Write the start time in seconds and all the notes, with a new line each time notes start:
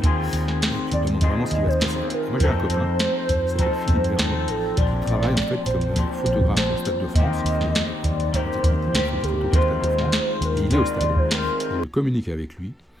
0.02 D#2 D#3 C4 F4, kick, closed hi-hat
0.06 G#4
0.33 D#2, closed hi-hat
0.48 snare
0.62 snare, closed hi-hat
0.92 D#2 D5, closed hi-hat
1.07 closed hi-hat
1.21 D#3 C4 F4 G#4 D#5, kick, closed hi-hat
1.51 D#2, closed hi-hat
1.67 C5, kick
1.80 D#3 C4 F4 G#4, snare, closed hi-hat
2.10 A#4, closed hi-hat
2.40 F2 F3 C4 D#4 C5, kick, closed hi-hat
2.44 A4
2.69 F2 C5, closed hi-hat
2.99 snare, closed hi-hat
3.29 F2, kick, closed hi-hat
3.58 F3 C4 D#4 A4, kick, closed hi-hat
3.88 F2, kick, closed hi-hat
4.04 closed hi-hat
4.17 D#2 F3 C4 D#4 A4, snare, closed hi-hat
4.48 A1 A4, closed hi-hat
4.76 A#1 A#2 F3 C4 D5, kick, closed hi-hat
4.81 D4
5.07 A#1, closed hi-hat
5.23 snare
5.37 snare, closed hi-hat
5.66 A#1 C5, closed hi-hat
5.81 closed hi-hat
5.95 A#2 F3 C4 D4, kick, closed hi-hat
6.26 A#1, closed hi-hat
6.41 kick
6.55 A#2 F3 C4 D4 C5, snare, closed hi-hat
6.85 closed hi-hat
7.14 D#2 D#3 A#3 C4 D#5, kick, closed hi-hat
7.19 G4
7.44 D#2, closed hi-hat
7.61 snare
7.75 snare, closed hi-hat
8.04 D#2 D5, kick, closed hi-hat
8.20 closed hi-hat
8.33 D#3 A#3 C4 G4 C5, kick, closed hi-hat
8.64 D#2, kick, closed hi-hat
8.93 D2 D#3 A#3 C4 G4, snare, closed hi-hat
9.23 D2 G4, closed hi-hat
9.51 D#2 D#3 G#3 C4 C5, kick, closed hi-hat
9.56 F4
9.82 D#2, closed hi-hat
9.98 snare
10.12 snare, closed hi-hat
10.41 D#2 A#4, closed hi-hat
10.57 closed hi-hat
10.71 D#3 G#3 C4 F4 D5, kick, closed hi-hat
11.01 D#2, closed hi-hat
11.16 C5, kick
11.29 D#3 G#3 C4 F4, snare, closed hi-hat
11.34 A#4
11.60 closed hi-hat
11.79 G#4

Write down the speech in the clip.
hein. et tu te demandes vraiment ce qui va se passer. Et moi j'ai un copain qui s'appelle Philippe Verneau, qui travaille en fait comme euh, photographe pour le Stade de France. Il, fait, enfin, il a d'autres activités, mais il fait des photos pour le Stade de France. Et il est au stade. Et je communique avec lui.